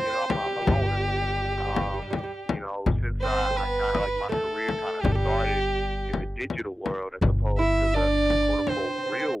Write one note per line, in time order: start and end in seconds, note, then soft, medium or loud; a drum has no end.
0.00 0.32 C4 medium
0.00 0.32 C5 medium
0.30 0.37 G3 medium
0.30 2.49 G4 medium
0.30 frame drum medium
0.39 0.45 G3 soft
0.46 0.53 G3 soft
0.56 0.60 G3 soft
0.61 0.67 G3 medium
0.67 1.98 G1 medium
0.67 0.74 G3 soft
0.67 frame drum medium
0.75 0.82 G3 soft
0.87 0.92 G3 soft
0.93 0.99 G3 soft
1.00 1.06 G3 soft
1.08 1.14 G3 soft
1.16 1.20 G3 soft
1.21 1.26 G3 soft
1.27 1.34 G3 soft
1.36 1.42 G3 soft
1.44 1.51 G3 soft
1.52 1.57 G3 soft
1.58 1.65 G3 soft
1.66 1.73 G3 soft
1.74 1.80 G3 soft
1.74 frame drum medium
1.81 1.86 G3 soft
1.87 1.93 G3 soft
1.94 2.01 G3 soft
2.02 2.09 G3 soft
2.10 2.17 G3 soft
2.10 frame drum medium
2.19 2.22 G3 soft
2.24 2.31 G3 soft
2.49 frame drum medium
2.86 4.16 G1 medium
2.86 frame drum medium
3.22 3.50 C4 medium
3.22 3.59 C5 medium
3.51 3.58 A3 medium
3.57 4.29 B3 medium
3.57 4.30 B4 medium
3.95 frame drum medium
4.29 5.05 A3 medium
4.29 5.03 A4 medium
4.29 frame drum medium
4.69 frame drum medium
5.02 6.34 G1 medium
5.02 5.14 G3 medium
5.02 5.13 G4 medium
5.02 frame drum medium
5.12 6.08 G3 medium
5.12 6.12 G4 medium
5.12 5.17 A4 medium
6.13 frame drum medium
6.50 frame drum medium
6.86 frame drum medium
7.21 8.52 G1 medium
7.21 frame drum medium
7.59 7.96 E4 medium
7.59 7.96 E5 medium
7.95 8.70 D4 medium
7.95 8.71 D5 loud
8.30 frame drum medium
8.67 8.75 C4 medium
8.67 9.35 C5 medium
8.67 frame drum medium
8.76 8.83 C4 soft
8.84 8.88 C4 medium
8.89 8.97 C4 soft
8.98 9.05 C4 soft
9.06 9.11 C4 soft
9.13 9.19 C4 soft
9.20 9.28 C4 soft
9.29 9.35 C4 medium